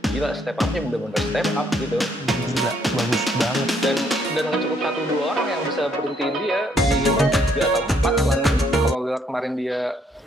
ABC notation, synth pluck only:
X:1
M:4/4
L:1/16
Q:1/4=107
K:Db
V:1 name="Synth pluck"
[E,A,DA]3 z [E,A,DA]3 z [E,A,DA] z [E,A,DA] z [E,A,DA]3 z | [F,B,DA]3 z [F,B,DA]3 z2 [F,B,DA] z [F,B,DA]3 z2 | [G,_CE_c]3 z [G,CEc]3 z [G,CEc] z [G,CEG] z [G,CEF]3 z | [B,DFAd] z [B,DFAd]4- [B,DFAd] z2 [B,DFAd]3 z [B,DFAd]2 z |]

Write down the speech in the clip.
Gila step upnya bener-bener step up gitu. Gila, bagus banget. dan dan nggak cukup satu dua orang yang bisa berhentiin dia minimal tiga atau empat Lan- kalau lihat kemarin dia